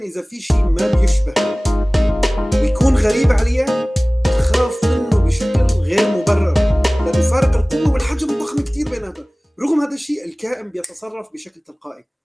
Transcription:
0.50 808-style bass F1, synth stab G#3 D#4 F4, kick, closed hi-hat
0.78 steel-string acoustic guitar G#3 C4 D#4 G#4, marimba C5, closed hi-hat
0.93 808-style bass G#1, synth stab G#3 D#4 F4, kick
1.07 closed hi-hat
1.36 steel-string acoustic guitar G#3 C4 D#4 G#4, synth stab G#3 D#4 F4, marimba D#5, snare, closed hi-hat
1.65 808-style bass G1, synth stab G#3 D#4 F4, closed hi-hat
1.94 steel-string acoustic guitar G#3 C4 D#4 G#4, marimba D#5, kick, snare, closed hi-hat
2.09 808-style bass F1, synth stab G#3 D#4 F4
2.23 snare, closed hi-hat
2.37 synth stab G#3 D#4 F4
2.52 808-style bass G#1, steel-string acoustic guitar G#3 C4 D#4 G#4, marimba C5, closed hi-hat
2.66 muted steel-string acoustic guitar stroke
2.81 808-style bass D#2, synth stab A#3 D#4 G#4, kick, closed hi-hat
3.09 steel-string acoustic guitar D#3 A#3 D#4 G#4, marimba A#4, closed hi-hat
3.24 808-style bass C2, synth stab A#3 D#4 G#4, kick
3.38 closed hi-hat
3.67 steel-string acoustic guitar D#3 A#3 D#4 G#4, synth stab A#3 D#4 G#4, marimba C5, closed hi-hat
3.96 808-style bass A#1, closed hi-hat
4.24 steel-string acoustic guitar D#3 A#3 D#4 G#4, synth stab A#3 D#4 G#4, marimba C5, kick, snare, closed hi-hat
4.39 808-style bass C#2
4.54 marimba A#4, snare, closed hi-hat
4.82 808-style bass D#2, steel-string acoustic guitar D#3 A#3 D#4 G#4, synth stab A#3 D#4 G#4, marimba A#4, closed hi-hat
4.97 muted steel-string acoustic guitar stroke
5.11 808-style bass F2, synth stab G#3 D#4 F4, kick, closed hi-hat
5.40 steel-string acoustic guitar G#3 C4 D#4 G#4, marimba C5, closed hi-hat
5.55 808-style bass F2, synth stab G#3 D#4 F4, kick
5.69 closed hi-hat
5.98 synth stab G#3 D#4 F4, steel-string acoustic guitar G#3 C4 D#4 G#4, marimba D#5, snare, closed hi-hat
6.26 808-style bass D#2, synth stab G#3 D#4 F4, closed hi-hat
6.55 steel-string acoustic guitar G#3 C4 D#4 G#4, marimba D#5, kick, snare, closed hi-hat
6.70 808-style bass C2, synth stab G#3 D#4 F4
6.84 snare, closed hi-hat
6.99 synth stab G#3 D#4 F4
7.13 808-style bass D#2, steel-string acoustic guitar G#3 C4 D#4 G#4, marimba C5, closed hi-hat
7.28 muted steel-string acoustic guitar stroke
7.42 808-style bass D#2, synth stab A#3 D#4 G#4, kick, closed hi-hat
7.71 steel-string acoustic guitar D#3 A#3 D#4 G#4, marimba A#4, closed hi-hat
7.85 808-style bass C2, synth stab A#3 D#4 G#4, kick
8.00 cross-stick, closed hi-hat
8.28 steel-string acoustic guitar D#3 A#3 D#4 G#4, synth stab A#3 D#4 G#4, marimba G#4, closed hi-hat
8.57 808-style bass A#1, kick, closed hi-hat
8.86 steel-string acoustic guitar D#3 A#3 D#4 G#4, synth stab A#3 D#4 G#4, marimba G#4, kick, snare, closed hi-hat
9.01 808-style bass C#2
9.15 marimba A#4, cross-stick, snare, closed hi-hat
9.44 808-style bass D#2, steel-string acoustic guitar D#3 A#3 D#4 G#4, synth stab A#3 D#4 G#4, marimba A#4, closed hi-hat
9.58 muted steel-string acoustic guitar stroke

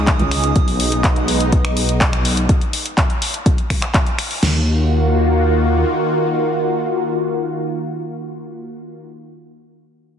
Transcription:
Already playing: detuned saw bass C#2, analog synth pad C#3 C#4 D#4 G#4, synth texture D#6
0.07 kick, clap, closed hi-hat
0.19 closed hi-hat, high conga, low conga
0.31 finger snap, open hi-hat
0.44 closed hi-hat, high woodblock
0.56 detuned saw bass B1, analog synth pad G#3 B3 D#4, kick, closed hi-hat
0.68 open hi-hat
0.80 open hi-hat
0.92 closed hi-hat
1.04 kick, clap, closed hi-hat
1.16 closed hi-hat
1.28 open hi-hat
1.40 closed hi-hat
1.52 kick, closed hi-hat
1.65 finger snap, closed hi-hat
1.77 open hi-hat
1.89 closed hi-hat
2.01 kick, clap, closed hi-hat
2.13 finger snap, closed hi-hat
2.25 open hi-hat
2.37 closed hi-hat
2.49 kick, closed hi-hat
2.61 closed hi-hat
2.73 open hi-hat
2.86 closed hi-hat
2.98 kick, clap, closed hi-hat
3.10 closed hi-hat
3.22 open hi-hat
3.34 closed hi-hat
3.46 kick, closed hi-hat
3.58 closed hi-hat
3.70 finger snap, kick, open hi-hat
3.82 finger snap, clap, closed hi-hat
3.94 kick, clap, closed hi-hat
4.07 closed hi-hat
4.19 finger snap, open hi-hat
4.31 open hi-hat
4.43 detuned saw bass D#2, analog synth pad D#3 A#3 F4 F#4, snare, crash

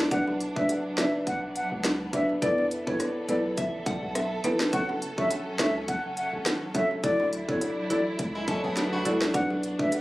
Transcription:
Already playing: string section D4
0.11 808-style bass B1, string section F#3 B3, marimba D4 F#4 B4 D5, flute F#5, kick, closed hi-hat
0.27 high bongo
0.40 closed hi-hat
0.56 808-style bass C#2, marimba D4 F#4 B4 D5, flute E5, kick, high bongo
0.69 closed hi-hat, high bongo
0.98 808-style bass F#1, marimba D4 F#4 B4 D5, flute E5, cross-stick, snare, closed hi-hat, low bongo
1.27 808-style bass B1, flute F#5, kick, closed hi-hat
1.56 flute F#5, closed hi-hat
1.72 808-style bass C#2
1.84 cross-stick, snare, closed hi-hat, high bongo
2.13 808-style bass B1, marimba D4 F#4 B4 D5, flute E5, kick, closed hi-hat, high bongo, low bongo
2.29 high bongo
2.42 808-style bass E2, string section E3 A4, marimba B3 E4 A4 B4, flute D5, kick, closed hi-hat
2.58 high bongo
2.71 closed hi-hat
2.87 808-style bass F#2, marimba B3 E4 A4 B4, flute C#5, kick, high bongo
3.00 cross-stick, closed hi-hat, high bongo
3.29 808-style bass B1, marimba B3 E4 A4 B4, flute D5, closed hi-hat, low bongo
3.57 808-style bass A1, synth bell E5, kick, closed hi-hat
3.86 synth bell F#5, kick, closed hi-hat
4.03 808-style bass B1
4.15 synth bell E5, cross-stick, closed hi-hat, high bongo
4.44 808-style bass A1, marimba B3 E4 A4 B4, closed hi-hat, high bongo, low bongo
4.60 cross-stick, snare, high bongo
4.73 808-style bass F#1, string section F#3 C#4, marimba C#4 F#4 A4 C#5, flute F#5, kick, closed hi-hat
4.89 high bongo
5.02 closed hi-hat
5.18 808-style bass A1, marimba C#4 F#4 A4 C#5, flute E5, kick, high bongo
5.30 closed hi-hat, high bongo
5.59 808-style bass C#2, marimba C#4 F#4 A4 C#5, flute E5, cross-stick, snare, closed hi-hat, low bongo
5.88 808-style bass F#1, flute F#5, kick, closed hi-hat
6.17 flute F#5, closed hi-hat
6.33 808-style bass G#1
6.46 cross-stick, snare, closed hi-hat, high bongo
6.75 808-style bass F#1, marimba C#4 F#4 A4 C#5, flute E5, kick, closed hi-hat, high bongo, low bongo
6.91 high bongo
7.04 808-style bass D2, string section D4 E4, marimba E4 F#4 A4 D5, flute D5, kick, closed hi-hat
7.20 high bongo
7.33 closed hi-hat
7.48 808-style bass E2, marimba E4 F#4 A4 D5, flute C#5, kick, high bongo
7.61 closed hi-hat, high bongo
7.90 808-style bass A1, marimba E4 F#4 A4 D5, flute D5, closed hi-hat, low bongo
8.19 808-style bass C#2, kick, closed hi-hat
8.35 steel-string acoustic guitar G#3 E4
8.48 steel-string acoustic guitar C#4 A4, kick, closed hi-hat
8.64 808-style bass D2, steel-string acoustic guitar B3 G#4
8.77 snare, closed hi-hat, high bongo
8.93 steel-string acoustic guitar A3 F#4
9.05 808-style bass C#2, marimba E4 F#4 A4 D5, closed hi-hat, high bongo, low bongo
9.21 cross-stick, snare, high bongo
9.34 808-style bass B1, string section B3, marimba D4 F#4 B4 D5, flute F#5, kick, closed hi-hat
9.50 high bongo
9.63 closed hi-hat
9.79 808-style bass C#2, marimba D4 F#4 B4 D5, flute E5, kick, high bongo
9.92 closed hi-hat, high bongo

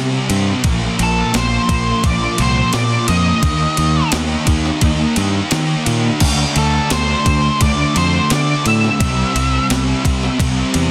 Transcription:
Already playing: fingered electric bass C3, distorted electric guitar C3 G3 C4
0.28 fingered electric bass G2, distorted electric guitar G3 C4, ride
0.64 fingered electric bass A#1, distorted electric guitar A#2 F3 A#3, kick, ride
0.98 fingered electric bass A#1, distorted electric guitar F3 A#3, ride
1.03 lead electric guitar A4
1.33 fingered electric bass A#1, distorted electric guitar A#2 F3 A#3, lead electric guitar C5, snare, ride
1.68 fingered electric bass A#1, distorted electric guitar F3 A#3, kick, ride
2.03 fingered electric bass A#1, distorted electric guitar A#2 F3 A#3, lead electric guitar D5, kick, ride
2.37 fingered electric bass C2, distorted electric guitar F3 A#3, lead electric guitar C5, ride
2.73 distorted electric guitar A#2 F3 A#3, fingered electric bass A#2, lead electric guitar D5, snare, ride
3.08 fingered electric bass F2, distorted electric guitar F3 A#3, lead electric guitar D#5, ride
3.42 fingered electric bass D#2, distorted electric guitar D#3 A#3 D#4, kick, ride
3.77 fingered electric bass D#2, distorted electric guitar A#3 D#4, ride
4.11 fingered electric bass D#2, distorted electric guitar D#3 A#3 D#4, snare, ride
4.46 fingered electric bass D#2, distorted electric guitar A#3 D#4, kick, ride
4.65 snare
4.81 fingered electric bass D#2, distorted electric guitar D#3 A#3 D#4, kick, ride
5.16 fingered electric bass G2, distorted electric guitar A#3 D#4, ride
5.51 distorted electric guitar D#3 A#3 D#4, fingered electric bass D#3, snare, ride
5.86 fingered electric bass A#2, distorted electric guitar A#3 D#4, ride
6.20 fingered electric bass D2, distorted electric guitar D3 A3 D4, kick, crash
6.56 fingered electric bass D2, distorted electric guitar A3 D4, lead electric guitar A4, ride
6.90 fingered electric bass D2, distorted electric guitar D3 A3 D4, lead electric guitar C5, snare, ride
7.25 fingered electric bass D2, distorted electric guitar A3 D4, kick, ride
7.60 fingered electric bass D2, distorted electric guitar D3 A3 D4, lead electric guitar D5, kick, ride
7.95 fingered electric bass F2, distorted electric guitar A3 D4, lead electric guitar C5, ride
8.30 distorted electric guitar D3 A3 D4, fingered electric bass D3, lead electric guitar D5, snare, ride
8.65 fingered electric bass A2, distorted electric guitar A3 D4, lead electric guitar E5, ride
8.84 snare
9.00 fingered electric bass C2, distorted electric guitar C3 G3 C4, kick, ride
9.34 fingered electric bass C2, distorted electric guitar G3 C4, ride
9.69 fingered electric bass C2, distorted electric guitar C3 G3 C4, snare, ride
10.04 fingered electric bass C2, distorted electric guitar G3 C4, kick, ride
10.23 snare
10.39 fingered electric bass C2, distorted electric guitar C3 G3 C4, kick, ride
10.73 fingered electric bass E2, distorted electric guitar G3 C4, ride

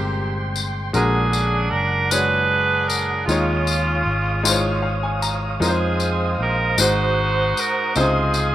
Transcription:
Already playing: fingered electric bass G1, grand piano A#2 G#3 C4 G4 A#4 C5, saxophone section A#3 C4 G4, tonewheel organ G5 C6
0.56 tambourine
0.93 fingered electric bass A#1, grand piano A#2 D3 G#3 F#4 A#4, saxophone section C#4 G#4, tonewheel organ F#5, tambourine
0.97 saxophone section D4
1.33 tambourine
1.71 fingered electric bass F#1, saxophone section A#4
2.11 grand piano G#3 D4 F#4 C#5, saxophone section G#4 B4, tambourine
2.15 saxophone section D4
2.88 saxophone section A#4, tambourine
3.26 fingered electric bass D#2, grand piano D#3 G#3 D#4 F4, saxophone section G#3 C#4 F4, tonewheel organ C#5 F5 D#6, tambourine
3.30 grand piano C#5
3.67 tambourine
4.05 fingered electric bass G#1
4.43 grand piano G#3 D#4 F4 C5, tambourine
4.51 grand piano C#5
4.82 grand piano F5
5.03 grand piano G#5
5.22 grand piano A#5, tambourine
5.60 fingered electric bass F2, grand piano G#3 D#4 F4 A#4, saxophone section C4 D#4 G#4, tonewheel organ C5 D#6, tambourine
5.68 grand piano C5
6.00 tambourine
6.39 fingered electric bass A#1, saxophone section A#4
6.78 fingered electric bass G#1, grand piano G#2 G#3 D#4 F#4 C5, saxophone section D#4 F#4 C5, tonewheel organ F#5, tambourine
7.57 saxophone section A#4, tambourine
7.95 fingered electric bass C#2, grand piano C3 C#3 D#4 F4 C5, saxophone section C4 F4 G#4, tonewheel organ D#5 F5 C6, tambourine
8.34 tambourine

